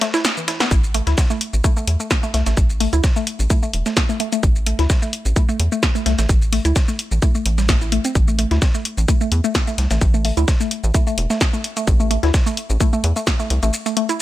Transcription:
0.01 A3, snare, closed hi-hat
0.14 E4, snare, closed hi-hat, shaker
0.25 snare, closed hi-hat, shaker
0.37 E3, shaker
0.48 E4, snare, closed hi-hat
0.60 B3, snare, closed hi-hat, shaker
0.71 A1, kick, closed hi-hat, shaker
0.84 shaker
0.94 A3, closed hi-hat
1.07 D2 E4, snare, closed hi-hat
1.18 kick, snare, closed hi-hat, shaker
1.30 A3, shaker
1.41 closed hi-hat
1.53 A1, shaker
1.64 A3, kick, closed hi-hat, shaker
1.77 A3, shaker
1.87 E2, closed hi-hat
2.00 A3, shaker
2.11 kick, snare, closed hi-hat, shaker
2.23 A3, closed hi-hat, shaker
2.34 C2 A3, snare, closed hi-hat
2.46 A1 A3, snare, closed hi-hat, shaker
2.57 A1, kick, closed hi-hat, shaker
2.70 shaker
2.80 A3, closed hi-hat, open hi-hat
2.93 D2 E4, closed hi-hat, shaker
3.04 kick, snare, closed hi-hat, shaker
3.16 A3, shaker
3.27 closed hi-hat
3.39 A1, shaker
3.50 A3, kick, closed hi-hat, shaker
3.63 A3, shaker
3.73 E1, closed hi-hat
3.86 A3, snare, shaker
3.97 kick, snare, closed hi-hat, shaker
4.09 A3, shaker
4.20 A3, closed hi-hat
4.32 A3, closed hi-hat, shaker
4.43 A1, kick, closed hi-hat, shaker
4.56 shaker
4.66 A3, closed hi-hat
4.79 D2 E4, snare, closed hi-hat
4.90 kick, snare, closed hi-hat, shaker
5.02 A3, shaker
5.13 closed hi-hat
5.25 A1, shaker
5.36 A3, kick, closed hi-hat, shaker
5.49 A3, shaker
5.60 E2, closed hi-hat
5.72 A3, shaker
5.83 kick, snare, closed hi-hat, shaker
5.95 A3, closed hi-hat, shaker
6.06 C2 A3, snare, closed hi-hat
6.18 A1 A3, snare, closed hi-hat, shaker
6.29 A1, kick, closed hi-hat, shaker
6.42 shaker
6.53 A3, closed hi-hat, open hi-hat
6.65 D2 E4, closed hi-hat, shaker
6.76 kick, snare, closed hi-hat, shaker
6.88 A3, shaker
6.99 closed hi-hat
7.12 A1, shaker
7.22 A3, kick, closed hi-hat, shaker
7.35 A3, shaker
7.46 A1, closed hi-hat
7.58 G3, snare, shaker
7.69 A3, kick, snare, closed hi-hat, shaker
7.81 E4, shaker
7.92 A3, closed hi-hat
8.05 C4, closed hi-hat, shaker
8.15 A1, kick, closed hi-hat, shaker
8.28 A3, shaker
8.39 A3, closed hi-hat
8.51 D2 E4, snare, closed hi-hat
8.62 kick, snare, closed hi-hat, shaker
8.74 A3, shaker
8.85 closed hi-hat
8.98 A1, shaker
9.08 A3, kick, closed hi-hat, shaker
9.21 A3, shaker
9.32 E2, closed hi-hat
9.44 A3, shaker
9.55 kick, snare, closed hi-hat, shaker
9.67 A3, closed hi-hat, shaker
9.78 C2, snare, closed hi-hat
9.91 A1 A3, snare, closed hi-hat, shaker
10.01 A1, kick, closed hi-hat, shaker
10.14 A3, shaker
10.25 A3, closed hi-hat, open hi-hat
10.37 D2 E4, closed hi-hat, shaker
10.48 kick, snare, closed hi-hat, shaker
10.60 A3, shaker
10.71 closed hi-hat
10.84 A1, shaker
10.94 A3, kick, closed hi-hat, shaker
11.07 A3, shaker
11.18 E1, closed hi-hat
11.30 A3, snare, shaker
11.41 kick, snare, closed hi-hat, shaker
11.53 A3, shaker
11.64 closed hi-hat
11.77 A3, closed hi-hat, shaker
11.87 A1, kick, closed hi-hat, shaker
12.00 A3, shaker
12.11 A3, closed hi-hat
12.23 D2 E4, snare, closed hi-hat
12.34 kick, snare, closed hi-hat, shaker
12.46 A3, shaker
12.57 closed hi-hat
12.70 A1, shaker
12.80 A3, kick, closed hi-hat, shaker
12.93 A3, shaker
13.04 E2, closed hi-hat
13.16 A3, shaker
13.27 kick, snare, closed hi-hat, shaker
13.39 A3, closed hi-hat, shaker
13.50 C2, closed hi-hat
13.63 A1 A3, closed hi-hat, shaker
13.73 closed hi-hat, shaker
13.86 A3, closed hi-hat, shaker
13.97 A3, closed hi-hat
14.09 E4, closed hi-hat, shaker

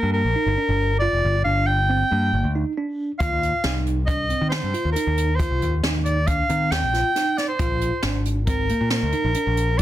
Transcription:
Already playing: A#3 A#4
0.03 G2
0.13 A#4
0.24 A#1
0.36 D#4
0.46 G1
0.58 D4
0.69 G1
0.99 F4 D5
1.12 F1
1.24 G1
1.44 G1 D4 F5
1.66 G5
1.89 C4
2.11 G2 A#3
2.33 G1
2.44 D2
2.55 D#4
2.77 D4
3.19 D#2 F4 F5, kick, closed hi-hat
3.32 D#2
3.43 closed hi-hat
3.64 C2 D#4, snare, closed hi-hat
3.86 closed hi-hat
4.06 D4 D#5, kick, closed hi-hat
4.30 C4, closed hi-hat
4.41 D#3
4.49 C5, snare, closed hi-hat
4.63 G2
4.74 F4, closed hi-hat
4.85 D#2
4.92 D#4 A#4, closed hi-hat
5.07 D#2
5.17 closed hi-hat
5.35 C5
5.39 F4, kick, closed hi-hat
5.51 C2
5.62 D#2, closed hi-hat
5.83 D#2 D#4, snare, closed hi-hat
6.05 D5, closed hi-hat
6.27 D4 F5, kick, closed hi-hat
6.49 D#3 C4, closed hi-hat
6.71 D#2 G5, snare, closed hi-hat
6.83 A#1
6.93 F4, snare, closed hi-hat
7.16 D#4, snare, closed hi-hat
7.38 D5, snare, closed hi-hat
7.48 C5
7.59 A#1 F4, kick, closed hi-hat
7.70 A#1
7.81 closed hi-hat
8.03 G#1 D4, snare, closed hi-hat
8.25 closed hi-hat
8.46 C4 A#4, kick, closed hi-hat
8.69 A#3, closed hi-hat
8.81 A#2
8.90 A#4, snare, closed hi-hat
9.03 D2
9.12 D#4, closed hi-hat
9.24 A#1
9.34 D4, closed hi-hat
9.47 A#1
9.57 closed hi-hat
9.78 D5, closed hi-hat

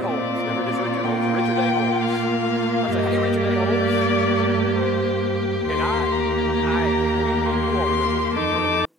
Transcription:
Already playing: C4
0.04 A#2 F4 D5
1.04 A#3 G5
2.00 F5
2.91 G2 G4 D#5
3.37 D5
4.75 C5
5.65 D#2 A#3 C6
6.11 A#5
7.45 C6
8.36 F2 D#4 A4 D6

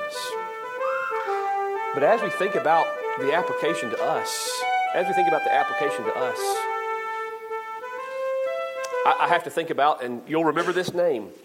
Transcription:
Already playing: D5
0.15 B4
0.31 A4
0.63 B4
0.80 C5
1.12 A4
1.27 G4
1.75 A4
2.01 D5
2.05 C5
2.21 D5
2.55 E5
2.70 D5
2.96 B4
3.02 A4
3.19 B4
3.67 D5
3.98 B4
4.14 A4
4.46 B4
4.61 F#5
4.86 E5
4.94 G5
5.11 G5
5.58 D5
5.88 B4
6.04 A4
6.20 B4
6.38 G4
6.54 A4
7.50 A4
7.82 B4
7.97 C5
8.46 E5
8.76 C5
8.93 B4
9.25 B4

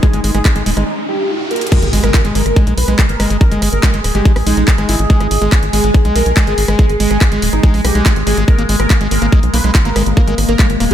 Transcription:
Already playing: G#3 D#4, riser
0.03 G#3 G#4, kick, closed hi-hat
0.13 G#1 G#3, closed hi-hat
0.24 G#1 G#3, open hi-hat
0.35 G#1 G#3 G#4, cross-stick, closed hi-hat
0.45 G#3, kick, clap, closed hi-hat
0.56 G#1 G#3, closed hi-hat
0.66 D#1 G#3, open hi-hat
0.77 G#1 G#3 D#4, cross-stick, closed hi-hat
1.08 G4
1.51 A#4, closed hi-hat
1.56 closed hi-hat
1.61 closed hi-hat
1.67 closed hi-hat
1.72 G#3 G#4 A#4, kick, cross-stick, closed hi-hat, crash, impact
1.82 G#1, closed hi-hat
1.93 G#1 G#3, open hi-hat
2.04 G#1 G#3 A#4, cross-stick, closed hi-hat
2.14 kick, clap, closed hi-hat
2.25 G#1 G#3, closed hi-hat
2.35 G#1 G#3 A#4, open hi-hat
2.46 G#1, cross-stick, closed hi-hat
2.56 G#3, kick, closed hi-hat
2.67 B1 G#3, closed hi-hat
2.77 B1 B4, open hi-hat
2.88 B1 G#3, cross-stick, closed hi-hat
2.99 kick, clap, closed hi-hat
3.09 G#1 A#4, closed hi-hat
3.20 G#1 G#3, cross-stick, open hi-hat
3.30 G#1 G#3, closed hi-hat
3.41 A#4, kick, closed hi-hat
3.51 G#1 G#3, closed hi-hat
3.62 G#1 G#3, cross-stick, open hi-hat
3.73 G#1 A#4, closed hi-hat
3.83 G#3, kick, clap, closed hi-hat
3.94 G#1 G#3, closed hi-hat
4.04 D#1, cross-stick, open hi-hat
4.15 G#1 G#3 G4, closed hi-hat
4.25 kick, closed hi-hat
4.36 A#1, cross-stick, open hi-hat
4.47 A#1 G#3 D#4, open hi-hat
4.57 A#1 G#3, closed hi-hat
4.68 kick, clap, closed hi-hat
4.78 G#1 G#3, cross-stick, closed hi-hat
4.89 G#1 G#3 E4, open hi-hat
4.99 G#1, closed hi-hat
5.10 G#3 G#4, kick, closed hi-hat
5.20 G#1 G#3, cross-stick, closed hi-hat
5.31 G#1, open hi-hat
5.42 G#1 G#3 G#4
5.52 G#3, kick, cross-stick, clap, closed hi-hat
5.63 G#1, closed hi-hat
5.73 G#1 G#3 G#4, open hi-hat
5.84 G#1 G#3, closed hi-hat
5.94 kick, cross-stick, closed hi-hat
6.05 B1 G#3, closed hi-hat
6.16 B1 G#3 A#4, open hi-hat
6.26 B1, closed hi-hat
6.37 G#3, kick, cross-stick, clap, closed hi-hat
6.47 G#1 G#3 G#4, closed hi-hat
6.58 G#1, open hi-hat
6.68 G#1 G#3, cross-stick, closed hi-hat
6.79 G#4, kick, closed hi-hat
6.89 G#1, closed hi-hat
7.00 G#1 G#3, open hi-hat
7.11 G#1 G#3 G#4, cross-stick, closed hi-hat
7.21 kick, clap, closed hi-hat
7.32 G#1 G#3, closed hi-hat
7.42 D#1 G#3, open hi-hat
7.53 G#1 D#4, cross-stick, closed hi-hat
7.63 G#3, kick, closed hi-hat
7.74 A#1 G#3, open hi-hat
7.85 B1 G4, cross-stick, open hi-hat
7.95 B1 G#3, closed hi-hat
8.06 G#3, kick, clap, closed hi-hat
8.16 G#1, closed hi-hat
8.27 G#1 G#3 G#4, cross-stick, open hi-hat
8.37 G#1 G#3, closed hi-hat
8.48 A#3 A#4, kick, cross-stick, closed hi-hat
8.59 G#1 A#3, closed hi-hat
8.69 G#1 G#3, open hi-hat
8.80 G#1 A#4, cross-stick, closed hi-hat
8.90 A#3, kick, clap, closed hi-hat
9.01 G#1 G#3, closed hi-hat
9.11 G#1 A#4, open hi-hat
9.22 G#1 A#3, cross-stick, closed hi-hat
9.32 G#3, kick, closed hi-hat
9.43 B1, closed hi-hat
9.54 B1 A#3 B4, open hi-hat
9.64 B1 G#3, cross-stick, closed hi-hat
9.75 kick, clap, closed hi-hat
9.85 G#1 A#3 A#4, closed hi-hat
9.96 G#1 G#3, cross-stick, open hi-hat
10.06 G#1, closed hi-hat
10.17 A#3 A#4, kick, closed hi-hat
10.28 G#1 G#3, closed hi-hat
10.38 G#1, cross-stick, open hi-hat
10.49 G#1 A#3 A#4, closed hi-hat
10.59 G#3, kick, clap, closed hi-hat
10.70 G#1, closed hi-hat
10.80 D#1 A#3, cross-stick, open hi-hat

